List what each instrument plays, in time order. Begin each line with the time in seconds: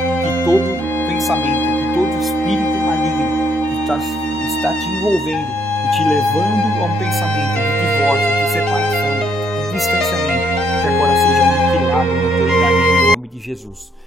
Already playing: cello F2, viola C4, violin C5 G5
0.23 violin F5
0.79 cello D#2, viola D#4, violin C5 G#5
1.94 violin G5
3.65 violin A#5
5.32 cello G#2, violin C5 G#5
7.00 violin G5
7.55 viola A#4, violin F5
8.11 viola G#4
8.67 violin G5
8.93 violin F5
9.21 violin D#5
9.74 cello F2, viola A#4, violin C5 F5
10.01 violin D#5
10.29 violin F5
10.57 violin G5
10.84 viola G#4, violin G#5
11.38 viola C5
11.93 viola A#4
12.49 violin C6
13.00 viola G#4